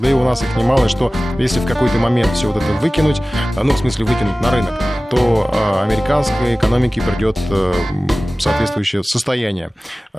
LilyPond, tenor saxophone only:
\new Staff \with { instrumentName = "Tenor saxophone" } { \time 4/4 \key g \minor \tempo 4 = 82 \tuplet 3/2 { bes4 c'8~ c'8 g4 a8 d'8 c'8 d'8 c'8 d'8~ } | d'8 r4 f'8 \tuplet 3/2 { f'8 ees'8 d'8 c'8 c'4~ } | c'2 r4. d'8 | }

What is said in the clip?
да и у нас их немало, и что если в какой-то момент все вот это выкинуть, э, ну, в смысле выкинуть на рынок, то э, американской экономике придет соответствующее состояние.